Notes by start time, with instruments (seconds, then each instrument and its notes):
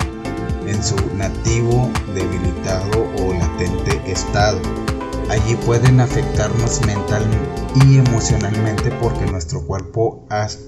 Already playing: grand piano C4 F4 G4 A4, string machine A4 F5 G5 A5
0.00 synth arpeggio sound F2, kick, clap, closed hi-hat, tambourine
0.13 synth arpeggio sound A3, closed hi-hat
0.25 analog synth bass G1, grand piano C4 F4 G4 A4, synth arpeggio sound C4, closed hi-hat, tambourine
0.37 analog synth bass A1, synth arpeggio sound F3, closed hi-hat, tambourine
0.49 synth arpeggio sound A3, kick, closed hi-hat, tambourine
0.62 synth arpeggio sound F3, closed hi-hat
0.74 analog synth bass A2, synth arpeggio sound F3, closed hi-hat, tambourine
0.86 analog synth bass A2, synth arpeggio sound C3, closed hi-hat, tambourine
0.98 synth arpeggio sound A3, kick, clap, closed hi-hat, tambourine
1.10 synth arpeggio sound A3, closed hi-hat
1.22 analog synth bass A1, synth arpeggio sound A3, closed hi-hat, tambourine
1.35 analog synth bass A1, synth arpeggio sound E3, closed hi-hat, tambourine
1.47 synth arpeggio sound A3, grand piano C4 E4 G4 A4, string machine A4 E5, kick, closed hi-hat, tambourine
1.59 synth arpeggio sound A3, closed hi-hat
1.71 analog synth bass A1, synth arpeggio sound A3, closed hi-hat, tambourine
1.83 analog synth bass A2, synth arpeggio sound D4, closed hi-hat, tambourine
1.96 synth arpeggio sound A2, kick, clap, closed hi-hat, tambourine
2.08 synth arpeggio sound C4, closed hi-hat
2.20 analog synth bass A1, grand piano C4 E4 G4 A4, synth arpeggio sound E4, closed hi-hat, tambourine
2.32 analog synth bass A1, synth arpeggio sound A3, closed hi-hat, tambourine
2.44 synth arpeggio sound C4, kick, closed hi-hat, tambourine
2.56 synth arpeggio sound A3, closed hi-hat
2.69 analog synth bass A1, synth arpeggio sound A3, closed hi-hat, tambourine
2.81 analog synth bass A1, synth arpeggio sound E3, closed hi-hat, tambourine
2.93 synth arpeggio sound C4, kick, clap, closed hi-hat, tambourine
3.05 synth arpeggio sound C4, closed hi-hat
3.17 analog synth bass A1, synth arpeggio sound C4, closed hi-hat, tambourine
3.30 analog synth bass A1, synth arpeggio sound G3, closed hi-hat, tambourine
3.42 synth arpeggio sound A3, grand piano C4 E4 G4 A4, kick, closed hi-hat, tambourine
3.54 synth arpeggio sound A3, closed hi-hat
3.66 analog synth bass A1, synth arpeggio sound A3, closed hi-hat, tambourine
3.79 analog synth bass A1, synth arpeggio sound D4, closed hi-hat, tambourine
3.91 synth arpeggio sound A2, kick, clap, closed hi-hat, tambourine
4.03 synth arpeggio sound C4, closed hi-hat
4.15 analog synth bass G1, grand piano C4 E4 G4 A4, synth arpeggio sound E4, closed hi-hat, tambourine
4.27 analog synth bass A1, synth arpeggio sound A3, closed hi-hat, tambourine
4.39 synth arpeggio sound C4, kick, closed hi-hat, tambourine
4.52 synth arpeggio sound A3, closed hi-hat
4.64 analog synth bass A1, synth arpeggio sound A3, grand piano C4 E4 G4 A4, closed hi-hat, tambourine
4.76 analog synth bass A1, synth arpeggio sound E3, closed hi-hat, tambourine
4.88 synth arpeggio sound C4, kick, clap, closed hi-hat, tambourine
5.00 grand piano C4 E4 G4 B4, synth arpeggio sound C4, closed hi-hat
5.13 analog synth bass A1, synth arpeggio sound C4, closed hi-hat, tambourine
5.25 analog synth bass A1, synth arpeggio sound G3, closed hi-hat, tambourine
5.37 synth arpeggio sound G3, grand piano B3 D4 G4 A4, string machine A4 D5 G5 B5, kick, closed hi-hat, crash, tambourine
5.49 synth arpeggio sound G3, closed hi-hat
5.62 analog synth bass G1, synth arpeggio sound G3, closed hi-hat, tambourine
5.74 analog synth bass G2, synth arpeggio sound B3, closed hi-hat, tambourine
5.86 synth arpeggio sound G2, kick, clap, closed hi-hat, tambourine
5.98 synth arpeggio sound B3
6.10 analog synth bass G1, grand piano B3 D4 G4 A4, synth arpeggio sound D4, closed hi-hat, tambourine
6.22 analog synth bass G1, synth arpeggio sound G3, closed hi-hat, tambourine
6.35 synth arpeggio sound B3, kick, closed hi-hat, tambourine
6.47 synth arpeggio sound G3, closed hi-hat
6.59 analog synth bass G1, synth arpeggio sound G3, grand piano B3 D4 G4 A4, closed hi-hat, tambourine
6.71 analog synth bass G1, synth arpeggio sound D3, closed hi-hat, tambourine
6.83 synth arpeggio sound B3, kick, clap, closed hi-hat, tambourine
6.96 synth arpeggio sound B3, grand piano B3 D4 G4 B4, closed hi-hat
7.08 analog synth bass G1, synth arpeggio sound B3, closed hi-hat, tambourine
7.20 analog synth bass G1, synth arpeggio sound F3, closed hi-hat, tambourine
7.32 synth arpeggio sound F3, grand piano C4 F4 G4 A4, string machine A4 F5 G5 C6, kick, closed hi-hat, tambourine
7.44 synth arpeggio sound F3, closed hi-hat
7.57 analog synth bass A1, synth arpeggio sound F3, closed hi-hat, tambourine
7.69 analog synth bass A1, synth arpeggio sound B3, closed hi-hat, tambourine
7.81 synth arpeggio sound F2, kick, clap, closed hi-hat, tambourine
7.93 synth arpeggio sound A3
8.05 analog synth bass G1, grand piano C4 F4 G4 A4, synth arpeggio sound C4, closed hi-hat, tambourine
8.18 analog synth bass A1, synth arpeggio sound F3, closed hi-hat, tambourine
8.30 synth arpeggio sound A3, kick, closed hi-hat, tambourine
8.42 synth arpeggio sound F3, closed hi-hat
8.54 analog synth bass A2, synth arpeggio sound F3, grand piano C4 F4 G4 A4, closed hi-hat, tambourine
8.66 analog synth bass A2, synth arpeggio sound C3, closed hi-hat, tambourine
8.79 synth arpeggio sound A3, kick, clap, closed hi-hat, tambourine
8.91 synth arpeggio sound A3, grand piano C4 F4 G4 C5, closed hi-hat
9.03 analog synth bass A1, synth arpeggio sound A3, closed hi-hat, tambourine
9.15 analog synth bass A1, synth arpeggio sound E3, closed hi-hat, tambourine
9.27 synth arpeggio sound A3, grand piano C4 E4 G4 A4, string machine E5 A5, kick, closed hi-hat, tambourine